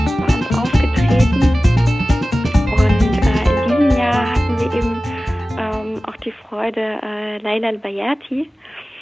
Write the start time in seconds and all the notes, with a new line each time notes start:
0.06 D4 G4, snare, shekere
0.19 high conga
0.28 D4 A4, kick, snare, low agogo, shekere
0.41 C5, snare
0.50 A3 A#4, low conga, shekere
0.64 C5, snare
0.73 D2 D4 A4, kick, snare, low agogo, shekere
0.96 A1 C4 F4, snare, shekere
1.08 A3, snare, high conga, low agogo
1.19 D2 A#3 A4, kick, shekere
1.32 C5, snare, high conga
1.42 D2 C4, snare, low conga, low agogo, shekere
1.55 D5
1.64 A#1 F4 C5, kick, shekere
1.76 A#4, snare, low agogo
1.86 D4 A4, shekere
1.99 A4, high conga
2.09 D4 A#4, kick, snare, low agogo, shekere
2.21 C5, snare
2.32 A#3 A#4, low conga, shekere
2.44 D5, snare, low conga
2.54 C2 D4, kick, high conga, low agogo, shekere
2.67 C5, kick
2.78 G2 C4, kick, shekere
2.89 A3 C5, kick, high conga, low agogo
3.00 C2 A#3 G4, kick, shekere
3.12 snare, high conga
3.22 C2 C4 A4, kick, low conga, low agogo, shekere
3.35 snare
3.44 F2 F4 A4 C5, kick, shekere
3.57 cross-stick, low agogo
3.68 C4 F4 D5, closed hi-hat
3.81 G4
3.90 C4, kick, cross-stick, low agogo, shekere
4.03 F4
4.13 A3 A4, closed hi-hat, shekere
4.25 A4, shekere
4.35 F2 D4 C5, kick, cross-stick, low agogo, shekere
4.49 D5
4.58 C4, closed hi-hat, shekere
4.70 A3 C5, cross-stick, low agogo, shekere
4.81 A#3 C5, kick, shekere
4.94 A4
5.04 C4, cross-stick, closed hi-hat, low agogo, shekere
5.18 A4
5.26 F2 F4, muted clean electric guitar stroke, kick, shekere
5.39 G4, cross-stick, low agogo
5.49 C4 F4, closed hi-hat, shekere
5.72 C4 A4, kick, cross-stick, low agogo, shekere
5.95 A3 C5, closed hi-hat, shekere
6.08 D5, shekere
6.18 F2 D4 C5, kick, cross-stick, low agogo, shekere
6.31 A4
6.41 C5, closed hi-hat, shekere
6.53 A3 C5, cross-stick, low agogo, shekere
6.64 A#3 A4, kick, shekere
6.86 C4 F4, cross-stick, closed hi-hat, low agogo, shekere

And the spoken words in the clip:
bei uns aufgetreten. Und äh, in diesem Jahr hatten wir eben ähm, auch die Freude, äh, Laila al-Bayati